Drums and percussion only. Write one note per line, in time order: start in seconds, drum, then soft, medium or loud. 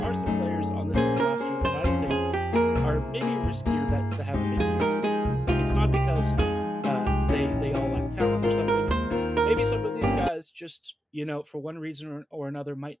0.94 kick medium
0.94 closed hi-hat soft
1.16 cross-stick soft
1.39 closed hi-hat soft
1.61 kick soft
1.61 closed hi-hat soft
1.84 kick medium
1.84 cross-stick medium
1.84 closed hi-hat soft
2.07 closed hi-hat soft
2.30 closed hi-hat soft
2.53 closed hi-hat soft
2.75 kick medium
2.75 cross-stick medium
2.75 closed hi-hat soft
2.98 closed hi-hat soft
3.21 cross-stick medium
3.21 closed hi-hat soft
3.43 kick soft
3.43 closed hi-hat soft
3.66 kick soft
3.66 closed hi-hat soft
3.89 closed hi-hat soft
4.12 cross-stick soft
4.12 closed hi-hat soft
4.34 kick medium
4.34 closed hi-hat soft
4.57 kick medium
4.57 closed hi-hat soft
4.80 cross-stick soft
4.80 closed hi-hat soft
5.02 closed hi-hat soft
5.25 kick soft
5.25 closed hi-hat soft
5.48 kick medium
5.48 cross-stick medium
5.48 closed hi-hat soft
5.70 closed hi-hat soft
5.93 closed hi-hat soft
6.16 closed hi-hat soft
6.38 kick medium
6.38 cross-stick medium
6.38 closed hi-hat soft
6.61 closed hi-hat soft
6.84 cross-stick medium
6.84 closed hi-hat soft
7.07 kick soft
7.07 closed hi-hat soft
7.29 kick medium
7.29 closed hi-hat soft
7.52 closed hi-hat soft
7.75 cross-stick medium
7.75 closed hi-hat soft
7.97 kick medium
7.97 closed hi-hat soft